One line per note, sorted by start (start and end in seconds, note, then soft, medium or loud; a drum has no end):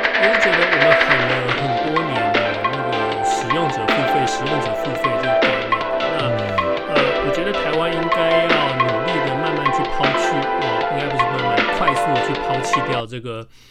0.00 0.02 C3 medium
0.00 0.39 C3 medium
0.00 0.03 C4 medium
0.00 0.40 C4 medium
0.00 0.31 C4 medium
0.00 0.04 D4 medium
0.00 0.05 E4 medium
0.00 0.06 B4 medium
0.00 0.31 B4 medium
0.00 kick loud
0.00 clap medium
0.00 closed hi-hat medium
0.00 riser medium
0.04 0.41 D4 medium
0.04 0.42 E4 medium
0.04 0.31 G4 medium
0.04 0.42 B4 medium
0.04 0.31 D5 medium
0.04 0.31 E5 medium
0.04 0.30 E5 loud
0.14 clap medium
0.23 clap medium
0.23 closed hi-hat medium
0.34 0.41 C4 medium
0.34 0.41 G4 medium
0.34 0.41 B4 medium
0.34 0.41 D5 medium
0.34 0.41 E5 loud
0.34 0.41 E5 medium
0.34 kick loud
0.34 clap medium
0.41 0.78 C3 medium
0.41 0.79 C4 medium
0.41 0.70 C4 medium
0.41 0.80 D4 medium
0.41 0.80 E4 medium
0.41 0.70 G4 medium
0.41 0.70 B4 medium
0.41 0.70 D5 medium
0.41 0.70 E5 medium
0.41 0.68 E5 loud
0.41 clap medium
0.41 closed hi-hat medium
0.45 0.81 B4 medium
0.53 clap medium
0.62 kick loud
0.62 clap medium
0.62 closed hi-hat medium
0.72 0.79 C4 loud
0.72 0.80 G4 medium
0.72 0.79 B4 medium
0.72 0.79 D5 medium
0.72 0.79 E5 loud
0.72 0.80 E5 loud
0.72 clap medium
0.79 0.97 C3 medium
0.79 0.98 C4 medium
0.79 0.99 C4 medium
0.79 0.99 D4 medium
0.79 0.99 E4 medium
0.79 0.99 G4 medium
0.79 0.99 B4 medium
0.79 0.99 D5 medium
0.79 0.99 E5 loud
0.79 clap loud
0.79 closed hi-hat medium
0.83 1.00 B4 medium
0.91 clap medium
0.98 1.17 C3 medium
0.98 1.17 C4 medium
0.98 1.18 C4 medium
0.98 1.18 D4 medium
0.98 1.18 E4 medium
0.98 1.18 G4 medium
0.98 1.18 B4 medium
0.98 1.18 D5 medium
0.98 1.18 E5 loud
0.98 1.18 E5 medium
0.98 clap loud
0.98 closed hi-hat medium
1.02 1.19 B4 medium
1.10 clap medium
1.19 snare medium
1.30 snare medium
1.49 snare medium
1.56 1.85 D2 medium
1.56 2.51 D3 medium
1.56 2.51 D4 medium
1.56 1.85 D4 medium
1.56 2.52 E4 medium
1.56 2.52 F4 medium
1.56 2.53 G4 medium
1.56 1.85 A4 medium
1.56 1.85 C5 medium
1.56 2.53 C5 medium
1.56 1.85 E5 medium
1.56 1.83 F5 loud
1.56 1.85 F5 medium
1.56 1.85 G5 medium
1.56 kick loud
1.56 closed hi-hat medium
1.56 crash loud
1.56 impact medium
1.77 closed hi-hat medium
1.87 2.14 D2 loud
1.87 2.13 D4 medium
1.87 2.13 A4 medium
1.87 2.13 C5 medium
1.87 2.13 E5 medium
1.87 2.12 F5 medium
1.87 2.13 F5 medium
1.87 2.13 G5 loud
1.87 kick loud
1.96 closed hi-hat medium
1.96 high woodblock medium
2.15 2.43 D2 loud
2.15 2.29 D4 medium
2.15 2.29 A4 medium
2.15 2.29 C5 medium
2.15 2.29 E5 medium
2.15 2.32 F5 medium
2.15 2.29 F5 medium
2.15 2.29 A5 loud
2.15 closed hi-hat medium
2.35 2.56 D5 medium
2.35 snare loud
2.35 closed hi-hat medium
2.45 2.71 D2 loud
2.45 2.71 D4 medium
2.45 2.71 A4 medium
2.45 2.71 C5 medium
2.45 2.71 E5 medium
2.45 2.71 F5 medium
2.45 2.71 G5 loud
2.53 2.71 D3 medium
2.53 2.71 D4 medium
2.53 2.71 E4 medium
2.53 2.71 F4 medium
2.53 2.71 G4 medium
2.53 2.72 C5 medium
2.53 2.71 F5 medium
2.53 kick medium
2.53 closed hi-hat medium
2.64 high woodblock medium
2.72 2.91 D2 loud
2.72 3.08 D3 loud
2.72 3.09 D4 medium
2.72 2.90 D4 loud
2.72 3.09 E4 medium
2.72 3.10 F4 medium
2.72 3.10 G4 medium
2.72 2.90 A4 medium
2.72 2.90 C5 medium
2.72 3.10 C5 loud
2.72 2.90 E5 medium
2.72 2.90 F5 medium
2.72 2.90 G5 loud
2.72 kick loud
2.72 closed hi-hat medium
2.92 3.10 D2 medium
2.92 3.10 D4 medium
2.92 3.10 A4 medium
2.92 3.10 C5 medium
2.92 3.10 E5 medium
2.92 3.10 F5 medium
2.92 3.10 G5 loud
2.92 3.10 G5 medium
2.92 open hi-hat loud
3.10 3.39 D2 loud
3.10 4.05 D3 medium
3.10 4.05 D4 medium
3.10 3.39 D4 medium
3.10 4.06 E4 medium
3.10 4.06 F4 medium
3.10 4.06 G4 medium
3.10 3.39 A4 medium
3.10 3.39 C5 medium
3.10 3.39 E5 medium
3.10 3.39 F5 medium
3.10 3.39 G5 medium
3.10 3.37 G5 loud
3.10 kick loud
3.10 closed hi-hat medium
3.14 4.07 C5 medium
3.31 closed hi-hat medium
3.41 3.68 D2 loud
3.41 3.67 D4 medium
3.41 3.67 A4 medium
3.41 3.67 C5 medium
3.41 3.67 E5 medium
3.41 3.67 F5 medium
3.41 3.67 G5 loud
3.41 3.66 G5 loud
3.41 kick loud
3.50 closed hi-hat medium
3.50 high woodblock medium
3.69 3.97 D2 loud
3.69 3.83 D4 loud
3.69 3.83 A4 medium
3.69 3.83 C5 medium
3.69 3.83 E5 medium
3.69 3.83 F5 medium
3.69 3.86 G5 medium
3.69 3.83 A5 loud
3.69 kick loud
3.69 closed hi-hat medium
3.89 4.05 E5 medium
3.89 snare loud
3.89 closed hi-hat medium
3.99 4.25 D2 medium
3.99 4.25 D4 loud
3.99 4.25 A4 medium
3.99 4.25 C5 medium
3.99 4.25 E5 medium
3.99 4.25 F5 medium
3.99 4.25 G5 loud
4.07 4.24 D3 medium
4.07 4.25 D4 medium
4.07 4.25 E4 medium
4.07 4.25 F4 medium
4.07 4.25 G4 medium
4.07 4.25 C5 medium
4.07 4.25 G5 medium
4.07 closed hi-hat medium
4.26 4.45 D2 loud
4.26 4.63 D3 loud
4.26 4.63 D4 loud
4.26 4.44 D4 medium
4.26 4.63 E4 medium
4.26 4.64 F4 medium
4.26 4.64 G4 medium
4.26 4.44 A4 medium
4.26 4.44 C5 medium
4.26 4.64 C5 loud
4.26 4.44 E5 medium
4.26 4.44 F5 medium
4.26 4.44 G5 medium
4.26 4.44 G5 loud
4.26 kick medium
4.26 closed hi-hat medium
4.46 4.64 D2 loud
4.46 4.63 D4 medium
4.46 4.64 A4 medium
4.46 4.64 C5 medium
4.46 4.64 E5 medium
4.46 4.64 F5 medium
4.46 4.63 G5 loud
4.46 4.63 G5 medium
4.46 open hi-hat medium
4.64 4.93 C2 loud
4.64 5.59 C3 medium
4.64 5.59 C4 medium
4.64 4.93 C4 medium
4.64 5.60 D4 medium
4.64 5.60 E4 medium
4.64 4.93 G4 medium
4.64 4.93 B4 medium
4.64 4.93 D5 medium
4.64 4.91 E5 loud
4.64 4.93 E5 medium
4.64 kick loud
4.64 closed hi-hat medium
4.68 5.61 B4 medium
4.85 closed hi-hat medium
4.95 5.21 C2 loud
4.95 5.21 C4 medium
4.95 5.21 G4 medium
4.95 5.21 B4 medium
4.95 5.21 D5 medium
4.95 5.20 E5 medium
4.95 5.21 E5 loud
4.95 kick loud
5.04 closed hi-hat medium
5.04 high woodblock medium
5.23 5.51 C2 medium
5.23 5.37 C4 medium
5.23 5.37 G4 medium
5.23 5.37 B4 medium
5.23 5.37 D5 medium
5.23 5.40 E5 loud
5.23 5.37 G5 loud
5.23 closed hi-hat medium
5.42 5.59 C5 medium
5.42 snare loud
5.42 closed hi-hat medium
5.53 5.79 C2 loud
5.53 5.79 C4 loud
5.53 5.79 G4 medium
5.53 5.79 B4 medium
5.53 5.79 D5 medium
5.53 5.79 E5 loud
5.61 5.78 C3 medium
5.61 5.79 C4 medium
5.61 5.79 D4 medium
5.61 5.79 E4 medium
5.61 5.79 B4 medium
5.61 5.79 E5 loud
5.61 kick medium
5.61 closed hi-hat medium
5.72 high woodblock medium
5.80 5.98 C2 medium
5.80 6.16 C3 loud
5.80 6.17 C4 medium
5.80 5.98 C4 loud
5.80 6.17 D4 loud
5.80 6.17 E4 medium
5.80 5.98 G4 medium
5.80 5.98 B4 medium
5.80 6.18 B4 loud
5.80 5.98 D5 medium
5.80 5.98 E5 loud
5.80 5.98 E5 medium
5.80 5.98 E5 loud
5.80 kick loud
5.80 closed hi-hat medium
6.00 6.18 C2 medium
6.00 6.17 C4 medium
6.00 6.17 G4 medium
6.00 6.17 B4 medium
6.00 6.17 D5 medium
6.00 6.17 E5 loud
6.00 6.17 E5 medium
6.00 open hi-hat medium
6.17 6.47 C2 loud
6.17 7.12 C3 medium
6.17 7.13 C4 medium
6.17 6.47 C4 medium
6.17 7.13 D4 medium
6.17 7.14 E4 medium
6.17 6.46 G4 medium
6.17 6.46 B4 medium
6.17 6.45 D5 loud
6.17 6.47 D5 medium
6.17 6.46 E5 medium
6.17 6.47 E5 medium
6.17 kick loud
6.17 closed hi-hat medium
6.21 7.14 B4 medium
6.39 closed hi-hat medium
6.49 6.75 C2 loud
6.49 6.75 C4 loud
6.49 6.75 G4 medium
6.49 6.75 B4 medium
6.49 6.75 D5 medium
6.49 6.74 D5 medium
6.49 6.75 E5 loud
6.49 kick loud
6.58 closed hi-hat medium
6.58 high woodblock medium
6.77 7.05 C2 loud
6.77 6.91 C4 loud
6.77 6.91 G4 medium
6.77 6.91 B4 medium
6.77 6.91 D5 medium
6.77 6.98 D5 medium
6.77 6.91 G5 loud
6.77 kick loud
6.77 closed hi-hat medium
6.96 7.13 B4 medium
6.96 snare loud
6.96 closed hi-hat medium
7.07 7.33 C2 loud
7.07 7.33 C4 medium
7.07 7.33 G4 medium
7.07 7.33 B4 medium
7.07 7.33 D5 medium
7.07 7.33 E5 loud
7.16 7.32 D5 medium
7.16 closed hi-hat medium
7.35 7.52 C2 loud
7.35 7.52 C4 medium
7.35 7.52 G4 medium
7.35 7.52 B4 medium
7.35 7.52 C5 medium
7.35 7.52 D5 medium
7.35 7.52 E5 loud
7.35 kick medium
7.35 closed hi-hat medium
7.53 7.71 C2 medium
7.53 7.71 C3 medium
7.53 7.71 C4 medium
7.53 7.71 D4 medium
7.53 7.71 E4 medium
7.53 7.71 G4 medium
7.53 7.71 B4 medium
7.53 7.72 B4 medium
7.53 7.71 D5 medium
7.53 7.71 E5 loud
7.53 open hi-hat medium
7.71 8.01 F1 loud
7.71 8.66 F3 medium
7.71 8.67 C4 medium
7.71 8.67 E4 medium
7.71 8.00 F4 medium
7.71 8.67 G4 medium
7.71 8.68 A4 medium
7.71 8.00 C5 medium
7.71 7.99 E5 loud
7.71 8.00 E5 medium
7.71 8.00 G5 medium
7.71 8.00 A5 medium
7.71 8.00 B5 medium
7.71 kick loud
7.71 closed hi-hat medium
7.75 8.68 B4 medium
7.92 closed hi-hat medium
8.03 8.29 F1 loud
8.03 8.29 F4 loud
8.03 8.29 C5 medium
8.03 8.27 E5 medium
8.03 8.29 E5 medium
8.03 8.29 G5 medium
8.03 8.29 A5 medium
8.03 8.29 B5 loud
8.03 kick loud
8.12 closed hi-hat medium
8.12 high woodblock medium
8.31 8.58 F1 medium
8.31 8.45 F4 medium
8.31 8.45 C5 medium
8.31 8.48 E5 loud
8.31 8.45 E5 medium
8.31 8.45 G5 medium
8.31 8.45 A5 medium
8.31 8.45 C6 loud
8.31 closed hi-hat medium
8.50 8.67 C5 medium
8.50 snare loud
8.50 closed hi-hat medium
8.60 8.87 F1 medium
8.60 8.86 F4 loud
8.60 8.86 C5 medium
8.60 8.87 E5 medium
8.60 8.86 G5 medium
8.60 8.87 A5 medium
8.60 8.86 B5 loud
8.68 8.86 F3 medium
8.68 8.86 C4 medium
8.68 8.86 E4 medium
8.68 8.87 G4 medium
8.68 8.87 A4 medium
8.68 8.87 B4 medium
8.68 8.86 E5 medium
8.68 kick medium
8.68 closed hi-hat medium
8.80 high woodblock medium
8.87 9.06 F1 medium
8.87 9.24 F3 loud
8.87 9.25 C4 medium
8.87 9.25 E4 medium
8.87 9.06 F4 medium
8.87 9.25 G4 medium
8.87 9.25 A4 medium
8.87 9.25 B4 loud
8.87 9.06 C5 medium
8.87 9.06 E5 medium
8.87 9.06 E5 loud
8.87 9.06 G5 medium
8.87 9.06 A5 medium
8.87 9.06 B5 loud
8.87 kick loud
8.87 closed hi-hat medium
9.08 9.25 F1 medium
9.08 9.25 F4 medium
9.08 9.25 C5 medium
9.08 9.25 E5 medium
9.08 9.25 G5 medium
9.08 9.25 A5 medium
9.08 9.25 B5 loud
9.08 open hi-hat medium
9.25 9.55 F1 loud
9.25 10.20 F3 medium
9.25 10.20 C4 medium
9.25 10.21 E4 medium
9.25 9.54 F4 medium
9.25 10.21 G4 medium
9.25 10.22 A4 medium
9.25 9.54 C5 medium
9.25 9.54 E5 medium
9.25 9.54 G5 medium
9.25 9.53 G5 loud
9.25 9.54 A5 medium
9.25 9.54 B5 medium
9.25 9.54 B5 loud
9.25 kick loud
9.25 closed hi-hat medium
9.29 10.22 B4 medium
9.46 closed hi-hat medium
9.57 9.83 F1 loud
9.57 9.83 F4 loud
9.57 9.83 C5 medium
9.57 9.83 E5 medium
9.57 9.83 G5 medium
9.57 9.81 G5 medium
9.57 9.83 A5 medium
9.57 9.83 B5 loud
9.57 kick loud
9.66 closed hi-hat medium
9.66 high woodblock medium
9.85 10.12 F1 medium
9.85 9.98 F4 medium
9.85 9.98 C5 medium
9.85 9.98 E5 medium
9.85 9.98 G5 medium
9.85 10.02 G5 medium
9.85 9.98 A5 medium
9.85 9.98 C6 loud
9.85 kick medium
9.85 closed hi-hat medium
10.04 10.21 E5 medium
10.04 snare loud
10.04 closed hi-hat medium
10.14 10.41 F1 loud
10.14 10.40 F4 medium
10.14 10.40 C5 medium
10.14 10.40 E5 medium
10.14 10.40 G5 medium
10.14 10.40 A5 medium
10.14 10.40 B5 loud
10.22 10.40 F3 medium
10.22 10.40 C4 medium
10.22 10.40 E4 medium
10.22 10.40 G4 medium
10.22 10.41 A4 medium
10.22 10.41 B4 medium
10.22 10.40 G5 medium
10.22 closed hi-hat medium
10.41 10.60 F2 medium
10.41 10.78 F3 loud
10.41 10.79 C4 loud
10.41 10.79 E4 medium
10.41 10.60 F4 loud
10.41 10.79 G4 loud
10.41 10.79 A4 medium
10.41 10.79 B4 loud
10.41 10.60 C5 medium
10.41 10.60 E5 medium
10.41 10.59 G5 medium
10.41 10.60 G5 medium
10.41 10.60 A5 medium
10.41 10.60 B5 loud
10.41 10.60 B5 medium
10.41 kick medium
10.41 closed hi-hat medium
10.62 10.79 F1 loud
10.62 10.79 F4 medium
10.62 10.79 C5 medium
10.62 10.79 E5 medium
10.62 10.79 G5 medium
10.62 10.79 A5 medium
10.62 10.79 B5 loud
10.62 open hi-hat medium
10.79 11.08 G1 loud
10.79 11.74 G3 medium
10.79 11.08 G3 medium
10.79 11.74 D4 medium
10.79 11.08 D4 medium
10.79 11.75 F4 medium
10.79 11.75 A4 medium
10.79 11.08 B4 medium
10.79 11.76 B4 medium
10.79 11.06 F5 loud
10.79 11.08 F5 medium
10.79 11.08 A5 medium
10.79 kick loud
10.79 closed hi-hat medium
11.00 closed hi-hat medium
11.10 11.37 G1 loud
11.10 11.37 G3 medium
11.10 11.37 D4 medium
11.10 11.37 B4 medium
11.10 11.37 F5 medium
11.10 11.35 F5 medium
11.10 11.36 A5 loud
11.10 11.37 A5 loud
11.10 kick loud
11.19 closed hi-hat medium
11.19 high woodblock medium
11.39 11.66 G1 loud
11.39 11.52 G3 medium
11.39 11.52 D4 medium
11.39 11.52 B4 medium
11.39 11.52 F5 medium
11.39 11.56 F5 medium
11.39 11.52 B5 loud
11.39 closed hi-hat medium
11.58 11.79 D5 medium
11.58 snare loud
11.58 closed hi-hat medium
11.68 11.94 G1 loud
11.68 11.94 G3 loud
11.68 11.94 D4 medium
11.68 11.94 B4 medium
11.68 11.94 F5 medium
11.68 11.94 A5 loud
11.76 11.94 G3 medium
11.76 11.94 D4 medium
11.76 11.94 F4 medium
11.76 11.94 A4 medium
11.76 11.95 B4 medium
11.76 11.94 F5 medium
11.76 kick medium
11.76 closed hi-hat medium
11.87 high woodblock medium
11.95 12.14 G1 loud
11.95 12.32 G3 loud
11.95 12.13 G3 medium
11.95 12.32 D4 loud
11.95 12.13 D4 medium
11.95 12.33 F4 loud
11.95 12.33 A4 loud
11.95 12.13 B4 medium
11.95 12.33 B4 loud
11.95 12.13 F5 medium
11.95 12.13 A5 medium
11.95 12.13 A5 loud
11.95 kick loud
11.95 closed hi-hat medium
12.15 12.33 G1 loud
12.15 12.33 G3 medium
12.15 12.33 D4 medium
12.15 12.33 B4 medium
12.15 12.33 F5 medium
12.15 12.33 A5 loud
12.15 open hi-hat medium
12.33 12.62 G1 loud
12.33 13.00 G3 medium
12.33 12.62 G3 medium
12.33 13.00 D4 medium
12.33 12.62 D4 medium
12.33 13.00 F4 medium
12.33 13.00 A4 medium
12.33 12.62 B4 medium
12.33 13.00 B4 medium
12.33 12.62 F5 medium
12.33 12.60 F5 loud
12.33 12.62 A5 loud
12.33 12.62 A5 medium
12.33 kick loud
12.33 closed hi-hat medium
12.54 closed hi-hat medium
12.64 12.91 G1 loud
12.64 12.90 G3 medium
12.64 12.90 D4 medium
12.64 12.90 B4 medium
12.64 12.90 F5 medium
12.64 12.89 F5 medium
12.64 12.90 A5 loud
12.64 kick loud
12.73 closed hi-hat medium
12.73 high woodblock medium
12.93 13.00 G1 medium
12.93 13.00 G3 loud
12.93 13.00 D4 medium
12.93 13.00 B4 medium
12.93 13.00 F5 medium
12.93 13.00 B5 loud
12.93 kick loud
12.93 closed hi-hat medium